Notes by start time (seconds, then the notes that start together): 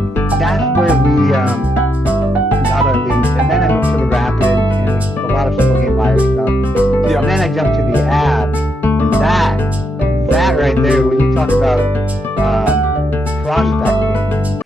Already playing: G2 A3 G4 A4 B4 E5
0.16 G1 D3 D5
0.30 G5, shaker
0.45 E5, shaker
0.59 B3 F#5
0.75 G2 G4 G5
0.88 C2 C3 G5, shaker
1.05 A4
1.17 G2 G4
1.34 G3
1.47 E4, shaker
1.63 C2, shaker
1.76 E4 F#5
1.93 shaker
2.05 G1 G2 E5, shaker
2.22 D5
2.35 F#5
2.51 G1 D3 E5 G5, shaker
2.64 F#5 A5, shaker
2.80 E5 B5
2.94 B3 E5
3.10 A1 D5 A5, shaker
3.23 D2 D3 B4, shaker
3.39 C5 G5, shaker
3.51 A1 A4 F#5
3.68 A3 B4 E5
3.82 D2 G4, shaker
3.98 C2 A4
4.12 B1 F#4 G4, shaker
4.28 A1 E4
4.41 G1 G2 E5, shaker
4.57 A4
4.71 B4, shaker
4.87 D3, shaker
5.01 shaker
5.16 D5
5.29 G1 G3 D5
5.58 C2 C3 C5, shaker
5.75 F#4, shaker
5.87 C2 A4
6.04 C3
6.16 G4, shaker
6.47 C2 G3
6.63 C4, shaker
6.75 G1 G2 B4, shaker
6.93 A4
7.04 B4 D5, shaker
7.22 D3, shaker
7.36 shaker
7.62 A1 G3 E5
7.92 D2 D3 D5, shaker
8.11 G4
8.22 D2 A4
8.40 D3
8.53 A4, shaker
8.83 D2 A3
8.99 D4
9.12 G1 G2 E5, shaker
9.29 A4
9.42 B4, shaker
9.59 D3, shaker
9.72 shaker
9.99 B1 G3 D5
10.29 C2 C3 C5, shaker
10.47 F#4, shaker
10.58 C2 A4
10.76 C3
10.88 G4, shaker
11.00 G4
11.11 G4
11.19 C2 G3
11.36 C4, shaker
11.48 G1 G2 B4, shaker
11.66 A4
11.77 B4 D5, shaker
11.95 D3
12.09 shaker
12.24 D5
12.37 G1 G3 E5, shaker
12.66 D2 D3 F#5, shaker
12.83 G4
12.95 D2 D5
13.12 D3
13.26 A4, shaker
13.44 shaker
13.56 D2 A3
13.72 D4
13.85 G1 G2 E5, shaker
14.01 A4
14.14 B4, shaker
14.31 D3, shaker
14.45 shaker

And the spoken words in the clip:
that's where we um, got our leads. And then I moved to the Rapids, and it was a lot of single game buyer stuff. yeah. And then I jumped to the Avs, and that that right there, when you talk about um, prospecting,